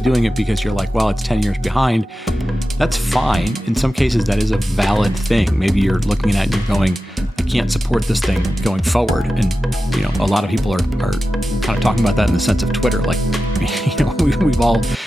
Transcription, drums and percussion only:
0.15 closed hi-hat medium
0.36 closed hi-hat soft
0.57 closed hi-hat medium
0.79 closed hi-hat medium
1.00 closed hi-hat medium
1.21 closed hi-hat medium
1.43 closed hi-hat medium
1.64 closed hi-hat medium
2.27 kick loud
2.27 closed hi-hat medium
2.27 high conga medium
2.41 muted conga medium
2.49 cross-stick medium
2.62 closed hi-hat medium
2.70 closed hi-hat medium
2.83 cross-stick medium
2.92 open hi-hat medium
3.13 snare loud
3.13 clap medium
3.13 closed hi-hat medium
3.34 closed hi-hat medium
3.34 low conga loud
3.47 closed hi-hat medium
3.55 closed hi-hat medium
3.76 closed hi-hat medium
3.76 muted conga medium
3.76 high conga loud
3.98 kick loud
3.98 closed hi-hat medium
3.98 high conga loud
4.11 muted conga medium
4.19 cross-stick medium
4.32 closed hi-hat medium
4.41 closed hi-hat medium
4.53 cross-stick medium
4.62 open hi-hat medium
4.83 snare loud
4.83 clap medium
4.83 closed hi-hat medium
4.96 cross-stick medium
4.96 muted conga medium
5.04 closed hi-hat medium
5.04 low conga loud
5.17 closed hi-hat medium
5.17 muted conga soft
5.26 closed hi-hat medium
5.38 kick medium
5.47 kick loud
5.47 closed hi-hat medium
5.47 muted conga medium
5.47 high conga loud
5.68 kick loud
5.68 closed hi-hat medium
5.68 high conga loud
5.81 muted conga medium
5.90 cross-stick medium
6.03 closed hi-hat medium
6.11 closed hi-hat medium
6.24 cross-stick medium
6.32 open hi-hat medium
6.53 snare loud
6.53 clap medium
6.53 closed hi-hat medium
6.74 closed hi-hat medium
6.74 low conga medium
6.87 closed hi-hat medium
6.96 closed hi-hat medium
7.17 closed hi-hat medium
7.17 muted conga medium
7.17 high conga medium
7.38 kick loud
7.38 closed hi-hat medium
7.38 high conga loud
7.51 muted conga medium
7.60 cross-stick medium
7.72 closed hi-hat medium
7.81 closed hi-hat medium
7.94 cross-stick medium
8.02 open hi-hat medium
8.24 snare loud
8.24 clap medium
8.24 closed hi-hat medium
8.36 cross-stick medium
8.36 muted conga medium
8.45 closed hi-hat soft
8.45 low conga loud
8.57 closed hi-hat soft
8.57 muted conga soft
8.66 closed hi-hat medium
8.79 kick medium
8.86 kick loud
8.86 closed hi-hat soft
8.86 muted conga medium
8.86 high conga medium
9.08 kick loud
9.08 closed hi-hat medium
9.08 high conga loud
9.21 muted conga medium
9.30 cross-stick medium
9.42 closed hi-hat medium
9.51 closed hi-hat medium
9.64 cross-stick medium
9.72 open hi-hat medium
9.94 snare loud
9.94 clap medium
9.94 closed hi-hat medium
10.15 closed hi-hat medium
10.15 low conga medium
10.28 closed hi-hat medium
10.36 closed hi-hat medium
10.57 closed hi-hat medium
10.57 muted conga medium
10.57 high conga medium
10.79 kick loud
10.79 closed hi-hat medium
10.79 high conga loud
10.92 muted conga medium
11.00 cross-stick medium
11.13 closed hi-hat medium
11.21 closed hi-hat medium
11.34 cross-stick medium
11.43 open hi-hat medium
11.64 snare loud
11.64 clap medium
11.64 closed hi-hat medium
11.77 cross-stick medium
11.77 muted conga medium
11.85 closed hi-hat medium
11.85 low conga medium
11.98 closed hi-hat medium
11.98 muted conga soft
12.06 closed hi-hat medium
12.19 kick medium
12.28 kick loud
12.28 closed hi-hat medium
12.28 muted conga medium
12.28 high conga medium
12.48 kick loud
12.48 closed hi-hat medium
12.48 high conga medium
12.62 muted conga medium
12.70 cross-stick medium
12.83 closed hi-hat medium
12.91 closed hi-hat medium
13.04 cross-stick medium
13.13 open hi-hat loud
13.34 snare loud
13.34 clap medium
13.34 closed hi-hat medium
13.55 closed hi-hat medium
13.55 low conga medium
13.68 closed hi-hat medium
13.77 closed hi-hat medium
13.98 closed hi-hat medium
13.98 muted conga medium
13.98 high conga medium
14.19 kick loud
14.19 closed hi-hat medium
14.19 high conga loud
14.32 muted conga medium
14.41 cross-stick medium
14.53 kick medium
14.53 closed hi-hat medium
14.62 closed hi-hat medium
14.75 cross-stick medium
14.83 open hi-hat loud
14.83 high conga medium

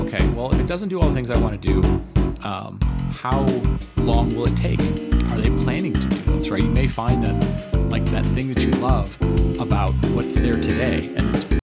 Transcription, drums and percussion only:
0.19 kick medium
0.19 snare medium
0.19 high conga medium
0.52 kick medium
0.52 snare medium
0.52 high conga medium
1.02 kick medium
1.02 snare medium
1.02 high conga medium
1.34 kick medium
1.34 snare medium
1.34 high conga medium
1.67 kick medium
1.67 high conga medium
1.83 kick medium
1.83 snare medium
1.83 high conga medium
2.16 kick medium
2.16 snare medium
2.16 high conga medium
2.82 kick loud
2.82 hi-hat pedal medium
2.82 ride medium
2.82 muted conga soft
2.99 ride soft
3.15 hi-hat pedal medium
3.32 snare soft
3.32 ride soft
3.47 snare medium
3.47 hi-hat pedal medium
3.47 ride medium
3.47 high conga medium
3.64 kick medium
3.64 ride medium
3.81 hi-hat pedal medium
3.81 muted conga soft
3.98 ride medium
4.13 kick medium
4.13 hi-hat pedal medium
4.13 ride medium
4.13 muted conga soft
4.30 ride medium
4.46 hi-hat pedal medium
4.46 muted conga soft
4.46 high conga medium
4.63 ride medium
4.79 snare medium
4.79 hi-hat pedal medium
4.79 ride medium
4.79 high conga medium
4.96 ride medium
5.12 kick medium
5.12 hi-hat pedal medium
5.29 ride medium
5.45 kick medium
5.45 hi-hat pedal medium
5.45 ride medium
5.45 muted conga soft
5.62 ride medium
5.77 hi-hat pedal medium
5.95 snare soft
5.95 ride soft
6.11 snare medium
6.11 hi-hat pedal medium
6.11 ride medium
6.11 high conga medium
6.27 kick medium
6.27 ride medium
6.44 hi-hat pedal medium
6.44 muted conga soft
6.61 ride medium
6.76 kick medium
6.76 hi-hat pedal medium
6.76 ride medium
6.76 muted conga soft
6.93 ride medium
7.08 hi-hat pedal medium
7.08 muted conga soft
7.08 high conga medium
7.25 ride medium
7.41 snare loud
7.41 hi-hat pedal medium
7.41 ride medium
7.41 high conga medium
7.58 snare soft
7.58 ride soft
7.74 kick medium
7.74 hi-hat pedal medium
7.91 ride medium
8.06 hi-hat pedal medium
8.06 ride medium
8.06 muted conga soft
8.23 snare soft
8.23 ride medium
8.39 hi-hat pedal medium
8.56 ride medium
8.72 snare medium
8.72 hi-hat pedal medium
8.72 ride medium
8.72 high conga medium
8.89 kick medium
8.89 ride medium
9.05 hi-hat pedal medium
9.05 muted conga soft
9.22 ride medium
9.37 kick medium
9.37 hi-hat pedal medium
9.37 ride medium
9.37 muted conga soft
9.55 ride medium
9.70 hi-hat pedal medium
9.70 muted conga soft
9.70 high conga medium
9.87 ride medium
10.03 snare loud
10.03 hi-hat pedal medium
10.03 ride medium
10.03 high conga medium
10.20 snare soft
10.20 ride medium
10.36 kick medium
10.36 hi-hat pedal medium
10.53 ride medium
10.69 hi-hat pedal medium
10.69 ride medium
10.69 muted conga soft
10.86 ride medium
11.02 hi-hat pedal medium
11.19 snare soft
11.19 ride medium
11.34 snare medium
11.34 hi-hat pedal medium
11.34 ride medium
11.34 high conga medium
11.51 kick medium
11.51 ride medium

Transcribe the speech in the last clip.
okay, well, if it doesn't do all the things I want to do, um, how long will it take? Are they planning to do those? Right? You may find that like that thing that you love about what's there today and that's